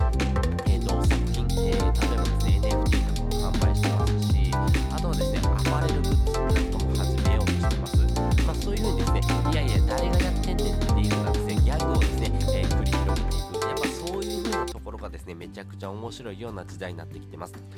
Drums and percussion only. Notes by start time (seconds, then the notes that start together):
0.13 closed hi-hat
0.21 cross-stick, snare
0.36 kick, cross-stick, closed hi-hat
0.43 cross-stick, open hi-hat
0.59 cross-stick, closed hi-hat
0.66 kick, tambourine
0.81 closed hi-hat, tambourine
0.89 open hi-hat
1.04 kick, closed hi-hat, tambourine
1.12 snare, tambourine
1.27 closed hi-hat, tambourine
1.34 open hi-hat
1.50 closed hi-hat, tambourine
1.57 tambourine
1.72 snare, tambourine
1.80 kick, open hi-hat
1.95 closed hi-hat, tambourine
2.03 snare, tambourine
2.17 closed hi-hat, tambourine
2.25 snare, open hi-hat
2.40 closed hi-hat, tambourine
2.48 kick, tambourine
2.63 closed hi-hat, tambourine
2.71 open hi-hat
2.86 kick, closed hi-hat, tambourine
2.93 snare, tambourine
3.09 closed hi-hat, tambourine
3.16 open hi-hat
3.31 closed hi-hat, tambourine
3.39 tambourine
3.54 snare, tambourine
3.62 kick, open hi-hat
3.77 closed hi-hat, tambourine
3.84 snare, tambourine
4.00 kick, closed hi-hat, tambourine
4.07 snare, open hi-hat
4.22 closed hi-hat, tambourine
4.30 kick, tambourine
4.44 closed hi-hat, tambourine
4.52 open hi-hat
4.67 kick, closed hi-hat, tambourine
4.75 snare, tambourine
4.90 closed hi-hat, tambourine
4.98 open hi-hat
5.13 closed hi-hat, tambourine
5.21 tambourine
5.36 snare, tambourine
5.43 kick, open hi-hat
5.59 closed hi-hat, tambourine
5.66 snare, tambourine
5.81 closed hi-hat, tambourine
5.89 snare, open hi-hat
6.04 closed hi-hat, tambourine
6.11 kick, tambourine
6.27 closed hi-hat, tambourine
6.34 open hi-hat
6.50 kick, closed hi-hat, tambourine
6.57 snare
6.72 closed hi-hat, tambourine
6.80 open hi-hat
6.95 closed hi-hat, tambourine
7.03 tambourine
7.18 snare, tambourine
7.25 kick, open hi-hat
7.41 closed hi-hat, tambourine
7.47 snare, tambourine
7.63 kick, closed hi-hat, tambourine
7.71 snare, open hi-hat
7.86 closed hi-hat, tambourine
7.93 kick, tambourine
8.09 closed hi-hat, tambourine
8.16 open hi-hat
8.31 kick, closed hi-hat, tambourine
8.39 snare, tambourine
8.54 closed hi-hat, tambourine
8.62 open hi-hat
8.77 closed hi-hat, tambourine
8.84 tambourine
8.99 snare, tambourine
9.07 kick, open hi-hat
9.22 closed hi-hat, tambourine
9.29 snare, tambourine
9.45 closed hi-hat, tambourine
9.53 snare, open hi-hat
9.68 closed hi-hat, tambourine
9.75 kick, tambourine
9.90 closed hi-hat, tambourine
9.98 open hi-hat
10.13 kick, closed hi-hat, tambourine
10.21 snare, tambourine
10.36 closed hi-hat, tambourine
10.43 open hi-hat
10.58 closed hi-hat, tambourine
10.66 tambourine
10.81 snare, tambourine
10.89 kick, open hi-hat
11.04 closed hi-hat, tambourine
11.12 snare, tambourine
11.27 kick, closed hi-hat, tambourine
11.34 snare, open hi-hat
11.49 closed hi-hat, tambourine
11.57 kick, tambourine
11.72 closed hi-hat, tambourine
11.80 open hi-hat
11.95 kick, closed hi-hat, tambourine
12.02 snare, tambourine
12.18 closed hi-hat, tambourine
12.25 open hi-hat
12.40 closed hi-hat, tambourine
12.48 tambourine
12.63 snare, tambourine
12.71 kick, open hi-hat
12.86 closed hi-hat, tambourine
12.93 snare, tambourine
13.09 closed hi-hat, tambourine
13.16 snare, open hi-hat
13.31 closed hi-hat, tambourine
13.38 tambourine
13.54 closed hi-hat, tambourine
13.62 open hi-hat
13.77 closed hi-hat, tambourine
13.84 snare, tambourine
13.99 closed hi-hat, tambourine
14.07 open hi-hat
14.22 closed hi-hat, tambourine
14.30 tambourine
14.45 snare, closed hi-hat, tambourine
14.52 open hi-hat
14.68 closed hi-hat, tambourine